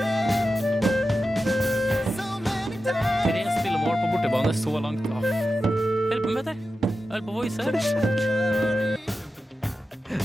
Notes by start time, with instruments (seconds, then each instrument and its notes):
Already playing: viola da gamba A2
0.03 recorder E5
0.22 recorder F5, frame drum
0.45 recorder E5
0.62 recorder D5
0.66 frame drum
0.82 recorder C5, frame drum
1.03 recorder D5
1.23 recorder E5
1.45 recorder C5, frame drum
1.86 frame drum
2.05 viola da gamba A2, frame drum
2.27 frame drum
2.47 frame drum
2.67 frame drum
2.85 recorder C5
2.94 recorder E5
3.03 recorder F5, frame drum
3.24 recorder E5, frame drum
3.45 recorder F5, frame drum
3.65 recorder G5, frame drum
3.85 recorder F5, frame drum
4.26 recorder E5, frame drum
4.44 frame drum
4.65 frame drum
4.85 frame drum
5.04 frame drum
5.22 recorder C5
5.32 recorder E5
5.41 recorder D5, frame drum
5.62 recorder A4, frame drum
6.24 frame drum
6.83 viola da gamba A2, frame drum
7.04 frame drum
7.24 frame drum
7.43 frame drum
7.66 recorder C5
7.74 recorder E5
7.83 recorder D5, frame drum
8.03 recorder C5, frame drum
8.23 frame drum
8.43 frame drum
8.62 frame drum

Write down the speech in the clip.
Tre spillemål på bortebane så langt. Åh, Hold på med dette. Jeg holder på å voice her.